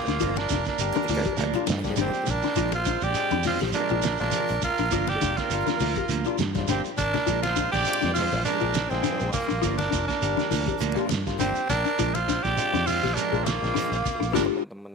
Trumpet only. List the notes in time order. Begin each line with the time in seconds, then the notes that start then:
Already playing: F4
0.38 A#4
0.67 A#4
2.02 G4
2.30 A#4
2.74 C5
3.04 D5
3.48 C5
3.75 A#4
4.21 A#4
4.64 A#4
5.09 D5
5.39 A#4
6.71 G4
7.00 A#4
7.45 C5
7.74 D5
8.17 C5
8.46 A#4
8.91 G#4
9.34 F4
9.80 A#4
10.09 A#4
11.41 G4
11.70 A#4
12.15 C5
12.44 D5
12.86 C5
13.16 A#4
13.46 F4
14.35 A#4